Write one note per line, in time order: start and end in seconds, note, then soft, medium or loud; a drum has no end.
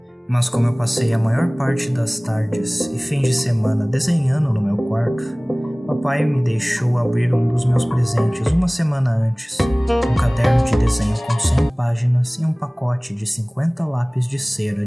0.54 1.66 C3 medium
0.54 0.93 D#3 medium
0.54 1.66 G3 medium
0.54 1.66 A#3 medium
0.54 0.93 A#3 medium
0.54 0.94 C4 medium
0.54 1.66 D#4 medium
0.54 0.94 G4 loud
0.54 finger snap medium
0.54 cross-stick medium
0.54 high agogo medium
0.97 1.35 D#3 medium
0.97 1.36 A#3 medium
0.97 1.36 C4 medium
0.97 1.36 G4 medium
0.97 finger snap medium
0.97 cross-stick loud
1.11 high agogo medium
1.11 low woodblock medium
1.38 1.65 D#3 medium
1.38 1.65 A#3 medium
1.38 1.65 C4 medium
1.38 1.65 G4 medium
1.38 finger snap medium
1.38 cross-stick medium
1.38 high agogo medium
1.67 2.79 A#2 medium
1.67 2.45 F3 loud
1.67 2.79 F3 medium
1.67 2.79 G#3 medium
1.67 2.46 A#3 medium
1.67 2.79 D4 medium
1.67 2.46 D4 medium
1.67 2.46 G#4 loud
1.67 finger snap medium
1.67 cross-stick medium
1.81 high agogo medium
2.24 high agogo medium
2.24 low woodblock medium
2.52 2.68 F3 medium
2.52 2.68 A#3 medium
2.52 2.68 D4 medium
2.52 2.68 G#4 medium
2.52 finger snap medium
2.52 cross-stick medium
2.80 3.64 D#2 medium
2.80 3.64 D#3 medium
2.80 3.20 F3 medium
2.80 3.64 G3 medium
2.80 3.20 A#3 medium
2.80 3.20 D#4 medium
2.80 3.64 F4 medium
2.80 3.20 G4 loud
2.80 finger snap medium
2.80 cross-stick medium
2.80 high agogo medium
2.80 shaker medium
2.95 shaker medium
3.08 shaker soft
3.23 3.62 F3 medium
3.23 3.62 A#3 medium
3.23 3.62 D#4 medium
3.23 3.62 G4 medium
3.23 finger snap medium
3.23 cross-stick medium
3.23 shaker medium
3.38 high agogo medium
3.38 low woodblock medium
3.38 shaker medium
3.52 shaker soft
3.65 5.05 F2 medium
3.65 3.91 F3 medium
3.65 5.05 F3 medium
3.65 3.91 G#3 medium
3.65 5.05 G#3 medium
3.65 3.91 C4 medium
3.65 5.05 G4 medium
3.65 3.92 G4 medium
3.65 finger snap medium
3.65 cross-stick medium
3.65 high agogo medium
3.65 shaker medium
3.79 shaker medium
3.93 finger snap medium
3.93 cross-stick medium
3.93 shaker medium
4.07 high agogo medium
4.07 shaker medium
4.22 shaker medium
4.36 shaker medium
4.50 high agogo medium
4.50 low woodblock medium
4.50 shaker medium
4.64 shaker medium
4.78 4.94 F3 medium
4.78 4.94 G#3 medium
4.78 4.94 C4 medium
4.78 4.94 G4 medium
4.78 finger snap medium
4.78 cross-stick medium
4.78 shaker soft
4.92 shaker medium
5.06 6.19 C3 medium
5.06 5.46 D#3 medium
5.06 6.19 G3 medium
5.06 5.46 A#3 medium
5.06 6.19 A#3 medium
5.06 5.46 C4 medium
5.06 6.19 D#4 medium
5.06 5.46 G4 loud
5.06 finger snap medium
5.06 cross-stick loud
5.06 high agogo medium
5.06 shaker medium
5.21 shaker medium
5.34 shaker soft
5.49 5.88 D#3 medium
5.49 5.88 A#3 medium
5.49 5.88 C4 medium
5.49 5.88 G4 medium
5.49 finger snap medium
5.49 cross-stick medium
5.49 shaker medium
5.64 high agogo medium
5.64 low woodblock medium
5.64 shaker medium
5.79 shaker soft
5.91 6.18 D#3 medium
5.91 6.18 A#3 medium
5.91 6.18 C4 medium
5.91 6.18 G4 medium
5.91 finger snap medium
5.91 cross-stick medium
5.91 high agogo medium
5.91 shaker medium
6.05 shaker medium
6.19 7.32 A#2 medium
6.19 6.98 F3 medium
6.19 7.32 F3 medium
6.19 7.32 G#3 medium
6.19 6.98 A#3 medium
6.19 7.32 D4 medium
6.19 6.98 D4 medium
6.19 6.98 G#4 loud
6.19 finger snap medium
6.19 cross-stick medium
6.19 shaker medium
6.34 high agogo medium
6.34 shaker medium
6.49 shaker medium
6.62 shaker medium
6.77 high agogo medium
6.77 low woodblock medium
6.77 shaker medium
6.91 shaker medium
7.05 7.20 F3 medium
7.05 7.20 A#3 medium
7.05 7.21 D4 medium
7.05 7.21 G#4 medium
7.05 finger snap medium
7.05 cross-stick medium
7.05 shaker soft
7.19 shaker medium
7.33 8.17 D#2 medium
7.33 8.17 D#3 medium
7.33 7.73 F3 medium
7.33 8.17 G3 medium
7.33 7.73 A#3 medium
7.33 7.73 D#4 medium
7.33 8.17 F4 medium
7.33 7.73 G4 medium
7.33 finger snap medium
7.33 cross-stick loud
7.33 high agogo medium
7.33 shaker medium
7.48 shaker medium
7.61 shaker soft
7.75 8.15 F3 medium
7.75 8.15 A#3 medium
7.75 8.15 D#4 medium
7.75 8.15 G4 medium
7.75 finger snap medium
7.75 cross-stick loud
7.75 shaker medium
7.90 high agogo medium
7.90 low woodblock medium
7.90 shaker medium
8.05 shaker soft
8.17 8.46 F2 medium
8.17 8.46 F3 medium
8.17 8.44 F3 medium
8.17 8.46 G#3 medium
8.17 8.44 G#3 medium
8.17 8.44 C4 medium
8.17 8.46 G4 medium
8.17 8.44 G4 medium
8.17 finger snap medium
8.17 cross-stick medium
8.17 high agogo medium
8.17 shaker medium
8.32 shaker medium
8.46 kick loud
8.46 snare medium
9.60 10.41 C2 loud
9.60 9.99 D#3 medium
9.60 9.99 A#3 medium
9.60 9.99 C4 medium
9.60 10.72 G4 medium
9.60 9.99 G4 loud
9.60 10.72 C5 medium
9.60 10.72 D#5 medium
9.60 10.72 A#5 medium
9.60 finger snap medium
9.60 kick loud
9.60 cross-stick loud
9.60 high agogo medium
9.60 shaker medium
9.87 10.01 A#3 medium
9.87 shaker soft
10.02 10.41 D#3 medium
10.02 10.41 A#3 medium
10.02 10.42 C4 medium
10.02 10.42 G4 medium
10.02 finger snap medium
10.02 cross-stick loud
10.02 shaker medium
10.16 kick loud
10.16 high agogo medium
10.16 shaker medium
10.44 10.64 C2 medium
10.44 10.71 D#3 medium
10.44 10.71 A#3 medium
10.44 10.71 C4 medium
10.44 10.69 C4 medium
10.44 10.71 G4 medium
10.44 finger snap medium
10.44 kick medium
10.44 cross-stick loud
10.44 high agogo medium
10.44 shaker medium
10.59 shaker medium
10.73 11.13 A#1 loud
10.73 11.51 F3 loud
10.73 11.51 A#3 medium
10.73 11.51 D4 medium
10.73 11.70 G#4 medium
10.73 11.51 G#4 loud
10.73 11.70 D5 medium
10.73 11.70 F5 medium
10.73 11.70 A#5 medium
10.73 finger snap medium
10.73 kick medium
10.73 cross-stick loud
10.73 shaker medium
10.87 high agogo medium
11.02 open hi-hat medium
11.02 shaker medium
11.15 shaker medium
11.30 high agogo medium
11.30 low woodblock medium
11.30 shaker medium
11.44 11.64 D2 medium
11.58 11.70 F3 medium
11.58 11.70 A#3 medium
11.58 11.70 D4 medium
11.58 11.70 G#4 medium
11.58 finger snap medium
11.58 kick medium
11.58 cross-stick medium
11.58 shaker soft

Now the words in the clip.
mas como eu passei a maior parte das tardes e fins de semana desenhando no meu quarto, papai me deixou abrir um dos meus presentes uma semana antes, um caderno de desenho com 100 páginas e um pacote de 50 lápis de cera